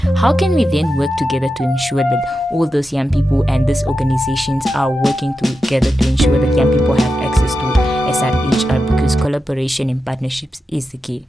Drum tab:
SD |----------------|--------o-o-oooo|----o-------o---|
FT |----------------|----------------|o--o--o-o--o-o--|
BD |----------------|----------------|o-----o-o-------|